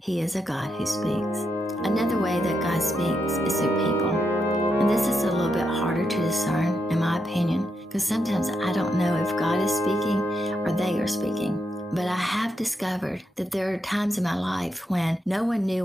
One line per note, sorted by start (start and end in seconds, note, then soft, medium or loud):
0.59 1.74 G#2 soft
0.59 1.74 G#3 medium
0.59 1.20 D#4 soft
0.59 1.21 C5 soft
0.59 1.21 D#5 soft
1.18 1.49 F4 medium
1.18 1.77 G#4 soft
1.18 1.77 C5 soft
1.48 2.35 D#4 medium
1.78 2.38 F2 medium
1.78 2.06 A#3 medium
1.78 2.39 G#4 medium
1.78 2.97 C5 medium
2.07 2.20 C4 medium
2.36 3.55 D#2 medium
2.36 2.65 G3 medium
2.36 2.96 D#4 medium
2.36 2.94 A#4 medium
2.66 2.95 G#3 medium
2.94 4.12 G3 medium
2.94 3.26 C4 medium
2.94 4.13 A#4 medium
2.94 3.53 D#5 medium
3.24 3.54 C#4 medium
3.53 4.11 G2 medium
3.53 4.10 D#4 medium
3.53 4.13 D#5 medium
4.11 4.73 F2 medium
4.11 5.31 G#3 loud
4.11 5.34 F4 medium
4.11 4.42 G#4 medium
4.11 4.72 C5 medium
4.41 4.74 C5 medium
4.71 5.34 C#2 medium
4.71 5.03 A#4 medium
4.71 5.34 C#5 medium
5.01 5.35 G#4 medium
5.32 5.97 D#2 medium
5.32 5.98 A#3 medium
5.32 5.66 G4 medium
5.32 6.00 G4 medium
5.32 5.97 A#4 medium
5.64 5.97 D#4 medium
5.97 7.69 G#2 soft
5.97 7.36 G#3 medium
5.97 7.69 D#4 soft
5.97 7.73 G#4 soft
5.97 7.69 C5 soft
8.08 12.07 G#2 medium
8.08 12.06 G#3 medium
8.08 12.06 D#4 medium
8.08 12.08 G#4 medium
8.08 12.07 C5 medium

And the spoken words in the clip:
He is a God who speaks. Another way that God speaks is through people. And this is a little bit harder to discern, in my opinion, because sometimes I don't know if God is speaking or they are speaking. But I have discovered that there are times in my life when no one knew